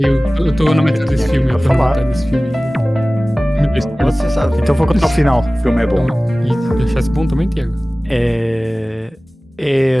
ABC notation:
X:1
M:4/4
L:1/16
Q:1/4=144
K:Aphr
V:1 name="Grand piano"
c2 d4 e2 c3 A c4 | e2 d4 c2 e3 c e4 | d2 e4 f2 d3 B d4 | f2 e4 d2 c6 B2 |
A12 z4 | z16 |]
V:2 name="Synth keys"
E,2 G,2 A,2 C2 E4 A,2 G,2 | E,2 G,2 A,2 C2 E4 A,2 G,2 | D,2 G,2 B,2 D2 d4 B,2 G,2 | D,2 F,2 B,2 D2 d4 B,2 F,2 |
[E,G,A,C]16- | [E,G,A,C]16 |]
V:3 name="808-style bass" clef=bass
A,,,6 A,,4 A,,,2 C,, A,,, E,,2 | A,,,4 B,,, A,,, z4 A,,6 | G,,,3 D,, z2 G,,,4 D,,4 B,,,2 | B,,,8- B,,,2 B,,4 z2 |
A,,,16 | z16 |]